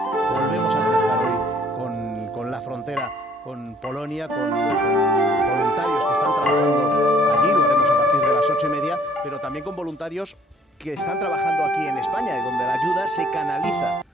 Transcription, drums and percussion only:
0.37 high woodblock
1.24 high woodblock
2.97 high woodblock
3.84 high woodblock
4.72 high woodblock
6.46 high woodblock
7.34 high woodblock, low woodblock
8.23 high woodblock
9.16 low woodblock

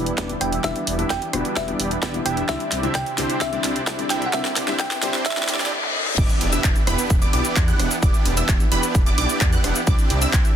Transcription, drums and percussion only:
0.06 closed hi-hat
0.18 kick, snare, closed hi-hat
0.29 closed hi-hat
0.41 cross-stick, open hi-hat
0.52 closed hi-hat
0.64 kick, snare, closed hi-hat
0.76 closed hi-hat
0.87 open hi-hat
0.99 closed hi-hat
1.10 kick, snare, closed hi-hat
1.22 closed hi-hat
1.33 cross-stick, open hi-hat
1.45 closed hi-hat
1.56 kick, snare, closed hi-hat
1.68 closed hi-hat
1.80 open hi-hat
1.91 closed hi-hat
2.03 kick, snare, closed hi-hat
2.14 closed hi-hat
2.26 cross-stick, open hi-hat
2.37 closed hi-hat
2.49 kick, snare, closed hi-hat
2.60 closed hi-hat
2.72 snare, open hi-hat
2.83 closed hi-hat
2.95 kick, snare, closed hi-hat
3.06 closed hi-hat
3.18 snare, open hi-hat
3.30 closed hi-hat
3.41 kick, snare, closed hi-hat
3.53 closed hi-hat
3.64 snare, open hi-hat
3.76 closed hi-hat
3.87 kick, snare, closed hi-hat
3.99 closed hi-hat
4.10 snare, open hi-hat
4.22 closed hi-hat
4.33 kick, snare, closed hi-hat
4.45 snare, closed hi-hat
4.56 snare, open hi-hat
4.68 snare, closed hi-hat
4.79 kick, snare, closed hi-hat
4.91 snare, closed hi-hat
5.03 snare, open hi-hat
5.14 snare, closed hi-hat
5.26 kick, snare, closed hi-hat
5.31 snare
5.37 snare, closed hi-hat
5.43 snare
5.49 snare, open hi-hat
5.54 snare
5.60 snare, closed hi-hat
5.66 snare
5.72 high tom
5.83 high tom
6.06 mid tom
6.18 kick, closed hi-hat, crash, shaker
6.30 closed hi-hat, shaker
6.41 open hi-hat
6.53 closed hi-hat, shaker
6.64 kick, clap, closed hi-hat, shaker
6.76 closed hi-hat, shaker
6.87 cross-stick, open hi-hat
6.99 closed hi-hat, shaker
7.10 kick, closed hi-hat, shaker
7.22 closed hi-hat, shaker
7.33 open hi-hat
7.45 closed hi-hat, shaker
7.56 kick, clap, closed hi-hat, shaker
7.68 closed hi-hat, shaker
7.80 cross-stick, open hi-hat
7.91 closed hi-hat, shaker
8.03 kick, closed hi-hat, shaker
8.14 closed hi-hat, shaker
8.26 open hi-hat
8.37 open hi-hat, shaker
8.49 kick, clap, closed hi-hat, shaker
8.60 closed hi-hat, shaker
8.72 open hi-hat
8.83 closed hi-hat, shaker
8.95 kick, closed hi-hat, shaker
9.06 closed hi-hat, shaker
9.18 open hi-hat
9.29 closed hi-hat, shaker
9.41 kick, clap, closed hi-hat, shaker
9.53 closed hi-hat, shaker
9.64 cross-stick, open hi-hat
9.76 closed hi-hat, shaker
9.87 kick, closed hi-hat, shaker
9.99 closed hi-hat, shaker
10.10 open hi-hat
10.22 closed hi-hat, shaker
10.33 kick, clap, closed hi-hat, shaker
10.45 closed hi-hat, shaker

